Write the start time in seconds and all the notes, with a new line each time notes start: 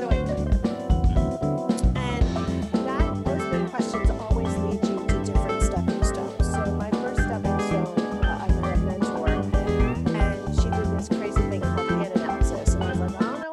Already playing: F#3 B3 C4 F#4
0.00 snare, closed hi-hat
0.11 D2 C5, kick, closed hi-hat, muted conga
0.26 D5, snare, closed hi-hat, muted conga
0.37 D2, closed hi-hat, high conga
0.47 C5
0.52 kick, closed hi-hat, high conga
0.62 F#3 B3 C4 D4 D5, snare
0.71 E4
0.79 closed hi-hat
0.90 E2 F#5, kick, closed hi-hat, high conga, low conga
1.04 kick, closed hi-hat
1.15 D2 F#3 B3 C4 E4 E5, kick, closed hi-hat, muted conga, low conga
1.31 closed hi-hat
1.41 D3 F#3 B3 C4 E4, closed hi-hat, high conga
1.57 closed hi-hat
1.69 snare, muted conga
1.83 B1, kick, closed hi-hat
1.95 C2, open hi-hat, low conga
2.08 D2 F#3 B3 C4 E4, closed hi-hat
2.20 F2 G3 A3 C4 E4 A4 E5, muted clean electric guitar stroke, kick, crash
2.35 C4 G4 A4 E5, snare, closed hi-hat, muted conga
2.47 F2, muted clean electric guitar stroke, closed hi-hat, high conga
2.62 muted clean electric guitar stroke, closed hi-hat, high conga
2.72 G3 A3 C4 E4, snare, muted conga
2.88 muted clean electric guitar stroke, closed hi-hat, muted conga
2.99 G2 C4 G4 A4 E5, kick, closed hi-hat, high conga, low conga
3.15 muted clean electric guitar stroke, closed hi-hat
3.25 F2 G3 A3 C4 G4 A4 E5, closed hi-hat, muted conga, low conga
3.40 A4, muted clean electric guitar stroke, closed hi-hat
3.52 F3 C4 G4 A4 E5, closed hi-hat, high conga
3.67 muted clean electric guitar stroke, closed hi-hat
3.77 G3 A3 C4 E4, muted clean electric guitar stroke, snare
3.93 C4 G4 A4 E5, closed hi-hat, muted conga, high conga
4.04 kick, open hi-hat
4.19 muted clean electric guitar stroke, snare, closed hi-hat
4.29 F2 G3 A3 C4 D4 E5, muted clean electric guitar stroke, kick, closed hi-hat
4.45 C4 G4 A4 E5, snare, closed hi-hat, muted conga
4.56 F2, muted clean electric guitar stroke, closed hi-hat, high conga
4.71 muted clean electric guitar stroke, closed hi-hat, high conga
4.82 G3 A3 C4 E4, snare, muted conga
4.97 muted clean electric guitar stroke, closed hi-hat, muted conga
5.09 G2 C4 G4 A4 E5, kick, closed hi-hat, high conga, low conga
5.24 muted clean electric guitar stroke, closed hi-hat
5.34 G3 A3 C4 D4 G4 A4 E5, kick, closed hi-hat, muted conga, low conga
5.49 A4, muted clean electric guitar stroke, closed hi-hat
5.61 C4 G4 A4 E5, muted fingered electric bass stroke, kick, closed hi-hat, high conga
5.76 F2, muted clean electric guitar stroke, closed hi-hat
5.87 G3 A3 C4 G4, muted clean electric guitar stroke, snare, muted conga
6.02 C4 G4 A4 E5, kick, closed hi-hat, muted conga, high conga
6.14 open hi-hat
6.28 muted clean electric guitar stroke, snare, closed hi-hat
6.39 E2 G#3 B3 D4 G4 D5, muted clean electric guitar stroke, kick, closed hi-hat, muted conga
6.54 E4 G#4 D5 G5, snare, closed hi-hat
6.65 E2, closed hi-hat, high conga
6.80 muted clean electric guitar stroke, closed hi-hat, high conga
6.91 G#3 B3 D4 F#4, snare, muted conga
7.06 muted clean electric guitar stroke, closed hi-hat, muted conga
7.17 G2 E4 G#4 D5 G5, kick, closed hi-hat, high conga, low conga
7.32 muted clean electric guitar stroke, closed hi-hat
7.43 E2 G#3 B3 D4 E4 G4 G#4 D5 G5, closed hi-hat, low conga
7.58 G#4, muted clean electric guitar stroke, closed hi-hat, muted conga
7.70 E3 E4 G#4 D5 G5, closed hi-hat, high conga
7.85 muted clean electric guitar stroke, closed hi-hat
7.96 G#3 B3 D4 G#4, snare
8.11 muted clean electric guitar stroke, closed hi-hat, muted conga, high conga
8.22 E4 G#4 D5 G5, kick, open hi-hat
8.37 muted clean electric guitar stroke, snare, closed hi-hat
8.48 E2 G#3 B3 D4 G#4, muted clean electric guitar stroke, kick, closed hi-hat, muted conga
8.63 E4 G#4 D5 G5, snare, closed hi-hat
8.75 E2, kick, closed hi-hat, high conga
8.90 muted clean electric guitar stroke, closed hi-hat, high conga
9.00 G#3 B3 D4 F#4, snare, muted conga
9.15 muted clean electric guitar stroke, closed hi-hat, muted conga
9.26 G2 E4 G#4 D5 G5, kick, closed hi-hat, high conga, low conga
9.42 muted clean electric guitar stroke, closed hi-hat
9.53 G#3 B3 D4 E4 G4 G#4 D5 G5, kick, closed hi-hat, muted conga, low conga
9.67 E2 G#4, muted clean electric guitar stroke, closed hi-hat
9.79 B2 E4 G#4 D5 G5, kick, closed hi-hat, high conga
9.94 E2, muted clean electric guitar stroke, closed hi-hat
10.05 E3 G#3 B3 D4 G4, muted clean electric guitar stroke, snare, muted conga
10.20 E2 E4 G#4 D5 G5, kick, closed hi-hat, high conga
10.32 muted clean electric guitar stroke, open hi-hat
10.46 D2, muted clean electric guitar stroke, closed hi-hat
10.57 F2 A3 C4 E4 G4 A4 E5, muted clean electric guitar stroke, kick, closed hi-hat, muted conga
10.72 E4 A4 C5 G5, snare, closed hi-hat
10.84 F2, muted clean electric guitar stroke, closed hi-hat, high conga
10.98 muted clean electric guitar stroke, closed hi-hat, high conga
11.10 A3 C4 E4 G4, snare, muted conga
11.24 muted clean electric guitar stroke, closed hi-hat, muted conga
11.36 G2 E4 A4 C5 G5, kick, closed hi-hat, high conga, low conga
11.51 muted clean electric guitar stroke, closed hi-hat
11.61 F2 A3 C4 E4 G4 A4 C5 G5, closed hi-hat, low conga
11.76 A4, muted clean electric guitar stroke, closed hi-hat
11.87 F3 E4 A4 C5 G5, closed hi-hat, high conga
12.03 muted clean electric guitar stroke, closed hi-hat
12.14 A3 C4 E4 G4, muted clean electric guitar stroke, snare, muted conga
12.29 E4 A4 C5 G5, closed hi-hat, high conga
12.41 muted clean electric guitar stroke, kick, open hi-hat
12.55 muted clean electric guitar stroke, snare, closed hi-hat
12.67 F2 A3 C4 E4 G4 A5, muted clean electric guitar stroke, kick, closed hi-hat
12.81 E4 A4 C5 G5, snare, closed hi-hat, muted conga
12.93 F2, muted clean electric guitar stroke, closed hi-hat, high conga
13.08 muted clean electric guitar stroke, closed hi-hat, high conga
13.19 A3 C4 E4 A4, snare
13.34 muted clean electric guitar stroke, closed hi-hat